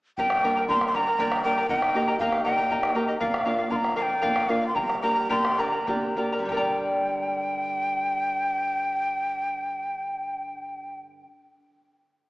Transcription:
0.18 nylon-string guitar G2, charango G4 A#4 D5 G5 A#5, quena G5, bombo low
0.30 bombo rim
0.43 nylon-string guitar G3 A#3 D4, charango A#4 D5 G5 A#5
0.56 charango A#4 D5 A#5, bombo rim
0.68 nylon-string guitar G3 A#3 D4, charango A#4 D5 G5 A#5, quena C6, bombo low
0.81 bombo rim
0.88 quena C6
0.94 nylon-string guitar D3, charango A#4 D5 G5 A#5, quena A#5
1.07 charango A#4 D5 A#5
1.18 nylon-string guitar G3 A#3 D4, charango G4 A#4 D5 G5 A#5, bombo rim, bombo low
1.32 bombo rim
1.44 nylon-string guitar G3 A#3 D4, charango A#4 D5 G5 A#5, quena G5
1.57 charango A#4 D5 A#5, bombo rim
1.69 nylon-string guitar D#3, charango A#4 D#5 G5 A#5, quena G5, bombo low
1.82 bombo rim
1.94 nylon-string guitar A#3 D#4 G4, charango A#4 D#5 G5 A#5
2.08 charango A#4 D#5 A#5, bombo rim
2.19 nylon-string guitar A#3 D#4 G4, charango G4 A#4 D#5 G5 A#5, quena F5, bombo low
2.32 bombo rim
2.45 nylon-string guitar A#2, charango A#4 D#5 G5 A#5, quena G5
2.58 charango A#4 D#5 A#5
2.70 nylon-string guitar A#3 D#4 G4, charango A#4 D#5 G5 A#5, bombo rim, bombo low
2.83 bombo rim
2.95 nylon-string guitar A#3 D#4 G4, charango A#4 D#5 G5 A#5
3.08 charango A#4 D#5 A#5, bombo rim
3.20 nylon-string guitar A#2, charango A#4 D5 F5, quena F5, bombo low
3.34 bombo rim
3.45 nylon-string guitar A#3 D4 F4, charango A#4 D5 F5
3.58 charango D5 F5, bombo rim
3.70 nylon-string guitar A#3 D4 F4, charango A#4 D5 F5, quena C6, bombo low
3.76 quena A#5
3.84 bombo rim
3.96 nylon-string guitar F2, charango A#4 D5 F5, quena A#5
4.02 quena G5
4.09 charango D5 F5
4.22 nylon-string guitar A#3 D4 F4, charango A#4 D5 F5, bombo rim, bombo low
4.36 bombo rim
4.49 nylon-string guitar A#3 D4 F4, charango A#4 D5 F5, quena F5
4.61 charango D5 F5, bombo rim
4.68 quena C6
4.75 nylon-string guitar G2, charango A#4 D5 G5 A#5, quena A#5, bombo low
4.90 bombo rim
5.02 nylon-string guitar A#3 D4 G4, charango A#4 D5 G5 A#5, quena A#5
5.16 charango A#4 D5 A#5
5.29 nylon-string guitar A#3 D4 G4, charango G4 A#4 D5 G5 A#5, quena C6, bombo low
5.45 bombo rim
5.58 nylon-string guitar D3, charango A#4 D5 G5 A#5, quena A#5
5.72 charango A#4 D5 A#5
5.87 nylon-string guitar A#3 D4 G4, charango A#4 D5 G5 A#5, bombo low
6.17 nylon-string guitar A#3 D4 G4, charango A#4 D5 G5 A#5, bombo rim
6.32 charango A#4 D5 A#5
6.39 nylon-string guitar G2 D3
6.45 nylon-string guitar G3, charango G4 G5, quena A#5, bombo low
6.50 nylon-string guitar D4 A#4, charango A#4, quena G5
6.54 charango D5 A#5, nylon-string guitar D5

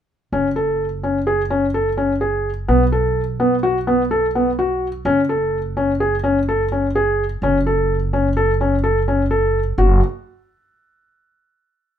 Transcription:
0.32 upright bass F#1, felt piano C#4
0.56 felt piano A4
1.03 felt piano C#4
1.27 felt piano G#4
1.50 felt piano C#4
1.74 felt piano A4
1.97 felt piano C#4
2.21 felt piano G#4
2.68 upright bass B1, felt piano B3
2.92 felt piano A4
3.40 felt piano B3
3.63 felt piano F#4
3.87 felt piano B3
4.11 felt piano A4
4.35 felt piano B3
4.59 felt piano F#4
5.05 upright bass F#1, felt piano C#4
5.29 felt piano A4
5.77 felt piano C#4
6.00 felt piano G#4
6.24 felt piano C#4
6.49 felt piano A4
6.72 felt piano C#4
6.95 felt piano G#4
7.42 upright bass F#1, felt piano C#4
7.67 felt piano A4
8.13 felt piano C#4
8.37 felt piano A4
8.61 felt piano C#4
8.84 felt piano A4
9.08 felt piano C#4
9.31 felt piano A4
9.78 upright bass F#1, felt piano F#4

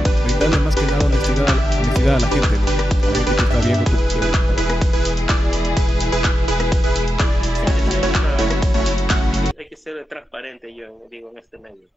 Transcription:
Already playing: string section D3
0.05 sub bass G1, string section B2 G3 D4 G4, supersaw synth D4 G4 B4, digital synth lead B4, kick, closed hi-hat, ride
0.17 closed hi-hat
0.29 open hi-hat
0.41 sub bass G1, supersaw synth D4 G4 B4, digital synth lead B4, closed hi-hat
0.53 kick, clap, closed hi-hat, ride
0.77 sub bass G1, supersaw synth D4 G4 B4, digital synth lead B4, open hi-hat
0.89 cross-stick, closed hi-hat
1.00 kick, closed hi-hat, ride
1.12 sub bass G1, supersaw synth D4 G4 B4, digital synth lead B4, closed hi-hat
1.24 open hi-hat
1.36 closed hi-hat
1.48 sub bass G1, supersaw synth D4 G4 E5, digital synth lead E5, kick, clap, closed hi-hat, ride
1.72 open hi-hat
1.84 closed hi-hat
1.96 sub bass G1, supersaw synth D4 G4 B4, digital synth lead B4, kick, closed hi-hat, ride
2.08 closed hi-hat
2.20 open hi-hat
2.31 sub bass G1, supersaw synth D4 G4 B4, digital synth lead B4, closed hi-hat
2.43 kick, clap, closed hi-hat, ride
2.55 closed hi-hat
2.67 sub bass G1, supersaw synth D4 G4 B4, digital synth lead B4, open hi-hat
2.79 cross-stick, closed hi-hat
2.91 kick, closed hi-hat, ride
3.03 sub bass G1, supersaw synth D4 G4 B4, digital synth lead B4, closed hi-hat
3.15 sub bass G1, supersaw synth D4 G4 D5, digital synth lead D5, open hi-hat
3.27 sub bass G1, supersaw synth D4 G4 B4, digital synth lead B4, closed hi-hat
3.39 kick, clap, closed hi-hat, ride
3.51 sub bass G2, supersaw synth D4 G4 E5, digital synth lead E5
3.62 open hi-hat
3.74 closed hi-hat
3.86 sub bass E1, string section E3 G#3 E4 G#4, supersaw synth E4 G#4 B4, digital synth lead B4, kick, closed hi-hat, ride
3.98 closed hi-hat
4.10 open hi-hat
4.22 sub bass E1, supersaw synth E4 G#4 B4, digital synth lead B4, closed hi-hat
4.34 kick, clap, closed hi-hat, ride
4.58 sub bass E1, supersaw synth E4 G#4 B4, digital synth lead B4, open hi-hat
4.70 cross-stick, closed hi-hat
4.81 kick, closed hi-hat, ride
4.93 sub bass E1, supersaw synth E4 G#4 B4, digital synth lead B4, closed hi-hat
5.05 open hi-hat
5.17 closed hi-hat
5.29 sub bass E1, supersaw synth E4 G#4 D5, digital synth lead D5, kick, clap, closed hi-hat, ride
5.53 open hi-hat
5.65 closed hi-hat
5.77 sub bass E1, supersaw synth E4 G#4 B4, digital synth lead B4, kick, closed hi-hat, ride
5.89 closed hi-hat
6.00 open hi-hat
6.12 sub bass E1, supersaw synth E4 G#4 B4, digital synth lead B4, closed hi-hat
6.24 kick, clap, closed hi-hat, ride
6.48 sub bass E1, supersaw synth E4 G#4 B4, digital synth lead B4, open hi-hat
6.60 cross-stick, closed hi-hat
6.72 kick, closed hi-hat, ride
6.84 sub bass E1, supersaw synth E4 G#4 B4, digital synth lead B4, closed hi-hat
6.96 open hi-hat
7.08 closed hi-hat
7.19 sub bass E1, supersaw synth E4 G#4 D5, digital synth lead D5, kick, clap, closed hi-hat, ride
7.43 open hi-hat
7.55 closed hi-hat
7.67 sub bass F#1, string section C#3 F#3 A3 F#4, supersaw synth A3 C#4 E4 F#4 C#5, digital synth lead C#5, kick, closed hi-hat, ride
7.79 closed hi-hat
7.91 open hi-hat
8.03 sub bass F#1, supersaw synth A3 C#4 E4 F#4 C#5, digital synth lead C#5, closed hi-hat
8.15 kick, clap, closed hi-hat, ride
8.39 sub bass F#1, supersaw synth A3 C#4 E4 F#4 C#5, digital synth lead C#5, open hi-hat
8.51 cross-stick, closed hi-hat
8.62 kick, closed hi-hat, ride
8.74 sub bass F#1, supersaw synth A3 C#4 E4 F#4 C#5, digital synth lead C#5, closed hi-hat
8.86 open hi-hat
8.98 closed hi-hat
9.10 sub bass F#1, supersaw synth A3 C#4 E4 F#4 F#5, digital synth lead F#5, kick, clap, closed hi-hat, ride
9.34 open hi-hat
9.46 closed hi-hat

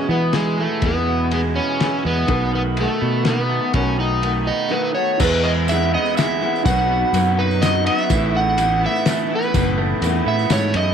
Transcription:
Already playing: clean electric guitar E2 B2 G#3, electric slide guitar C#4, upright piano E4 G#4 B4
0.09 fingered electric bass E3, steel-string acoustic guitar E3 G#3 B3 E4, electric slide guitar B3
0.33 steel-string acoustic guitar E3 G#3 B3 E4, electric slide guitar G#3, snare, ride
0.58 clean electric guitar G#3, electric slide guitar A3
0.81 steel-string acoustic guitar E2 B2 E3 G#3 B3 E4, fingered electric bass E2, kick, ride
0.85 electric slide guitar B3
1.07 clean electric guitar B2
1.31 steel-string acoustic guitar E3 G#3 B3 E4, electric slide guitar B3, ride
1.56 clean electric guitar B3, electric slide guitar C#4
1.79 steel-string acoustic guitar E3 G#3 B3, snare, ride
1.83 steel-string acoustic guitar E4
2.05 fingered electric bass E2, clean electric guitar G#3, electric slide guitar B3
2.26 fingered electric bass B1, steel-string acoustic guitar B2 D#3 A3 B3 F#4, upright piano D#4 A4, kick, ride
2.31 upright piano B4
2.53 clean electric guitar D#3, electric slide guitar B3
2.77 steel-string acoustic guitar D#3 A3 B3 F#4, electric slide guitar A3, ride
3.01 fingered electric bass B2, clean electric guitar B3
3.24 steel-string acoustic guitar D#3 A3 B3 F#4, electric slide guitar B3, snare, ride
3.49 clean electric guitar A3
3.73 fingered electric bass B1, steel-string acoustic guitar B2 D#3 A3 B3 F#4, electric slide guitar C#4, kick, ride
3.98 clean electric guitar D#3, electric slide guitar D#4
4.22 steel-string acoustic guitar D#3 A3 B3 F#4, ride
4.47 clean electric guitar B3, electric slide guitar D#5
4.69 steel-string acoustic guitar D#3 A3 B3 F#4, upright piano D#4 A4 B4, electric slide guitar B4
4.94 steel-string acoustic guitar A3 B3 F#4, electric slide guitar C#5
5.17 steel-string acoustic guitar E2 B2 E3 G#3 B3, fingered electric bass E2, upright piano E4 G#4, electric slide guitar B4, kick, crash, tambourine
5.22 steel-string acoustic guitar E4, upright piano B4
5.43 clean electric guitar G#3, electric slide guitar D#5
5.68 steel-string acoustic guitar E3 G#3 B3, electric slide guitar E5, ride, tambourine
5.72 steel-string acoustic guitar E4
5.94 clean electric guitar B3, electric slide guitar D#5
6.06 tambourine
6.17 steel-string acoustic guitar E3 G#3 B3 E4, electric slide guitar E5, snare, ride, tambourine
6.41 steel-string acoustic guitar E3 G#3 B3 E4
6.56 tambourine
6.63 fingered electric bass B1, upright piano D#4 F#4 B4, electric slide guitar F#5, kick, ride, tambourine
6.68 steel-string acoustic guitar B2 F#3 B3 D#4 F#4
6.91 clean electric guitar B3
7.13 fingered electric bass F#2, steel-string acoustic guitar F#3 B3 D#4, ride, tambourine
7.17 steel-string acoustic guitar F#4
7.39 clean electric guitar D#4, electric slide guitar B4
7.51 tambourine
7.61 steel-string acoustic guitar F#3 B3 D#4 F#4, electric slide guitar D#5, snare, ride, tambourine
7.86 clean electric guitar F#3, steel-string acoustic guitar B3 D#4 F#4, electric slide guitar D#5, ride
7.98 electric slide guitar E5, tambourine
8.09 fingered electric bass A1, steel-string acoustic guitar A2 E3 A3 B3 E4, upright piano E4 A4 B4, kick, ride, tambourine
8.34 clean electric guitar A3, electric slide guitar F#5
8.57 steel-string acoustic guitar E3 A3 B3 E4, ride, tambourine
8.83 steel-string acoustic guitar A3 B3 E4, electric slide guitar E5
8.96 tambourine
9.06 steel-string acoustic guitar E3 A3 B3, snare, ride, tambourine
9.10 steel-string acoustic guitar E4
9.30 clean electric guitar E3, steel-string acoustic guitar A3 B3 E4
9.35 electric slide guitar B4
9.42 tambourine
9.54 fingered electric bass F#1, steel-string acoustic guitar A2 E3 A3 B3 E4, kick, ride, tambourine
9.78 clean electric guitar A3
10.01 fingered electric bass E2, steel-string acoustic guitar E3, ride, tambourine
10.05 steel-string acoustic guitar A3 B3 E4
10.26 fingered electric bass A2, clean electric guitar B3, electric slide guitar E5
10.39 tambourine
10.50 fingered electric bass G#2, steel-string acoustic guitar E3 A3, electric slide guitar C#5, snare, ride, tambourine
10.55 steel-string acoustic guitar B3 E4
10.62 tambourine
10.74 fingered electric bass F#2, clean electric guitar E3, electric slide guitar D#5, ride, tambourine

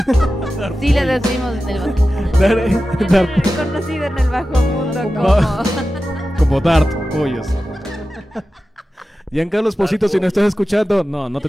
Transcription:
0.11 fingered electric bass G#1, grand piano G#2 A#3 G4 G#4 C5, kick, closed hi-hat
0.15 tonewheel organ G#3 A#3 C4
0.50 closed hi-hat
0.87 kick, snare, closed hi-hat
1.21 fingered electric bass C2, grand piano A#3 G4 G#4 D#5, snare, clap, closed hi-hat
1.60 tonewheel organ D#3 A#3 C4 D#4 G#4, closed hi-hat
1.97 fingered electric bass C2, kick, closed hi-hat
2.32 fingered electric bass C#2, grand piano C#3 A#3 D#4 F4 C#5, tonewheel organ F3 A#3 D#4 F4 A#4, kick, closed hi-hat
2.71 tonewheel organ F4 A#4 C#5, closed hi-hat
3.08 snare, closed hi-hat
3.38 grand piano A#3, tonewheel organ F5
3.43 fingered electric bass F2, grand piano D#4 F4 C#5, tonewheel organ G#4 A#4 D#5, snare, clap, closed hi-hat
3.82 closed hi-hat
4.18 fingered electric bass D2, kick, closed hi-hat
4.52 fingered electric bass D#2, grand piano D#3 A#3 D#4 G#4 C#5, tonewheel organ F3 G#3 C#4, kick, closed hi-hat
4.92 closed hi-hat
5.28 kick, snare, closed hi-hat
5.63 fingered electric bass F2, grand piano A#3 D#4 G#4 C5, snare, clap, closed hi-hat
5.73 grand piano C#5
6.02 tonewheel organ C#4 A#4, closed hi-hat
6.38 fingered electric bass G1, tonewheel organ F3 G#3 C#4, kick, closed hi-hat
6.73 fingered electric bass G#1, grand piano G#2 G#3 D#4 G4 C5, tonewheel organ C5, kick, closed hi-hat
6.77 tonewheel organ C3 G#3 A#3 D#4 G4
7.10 tonewheel organ G4 C#5, closed hi-hat
7.48 kick, snare, closed hi-hat
7.83 fingered electric bass C2, grand piano G#3 D#4 G4 D#5, tonewheel organ D#4 G4 C5, snare, clap
8.21 high tom
8.39 mid tom
8.58 mid tom

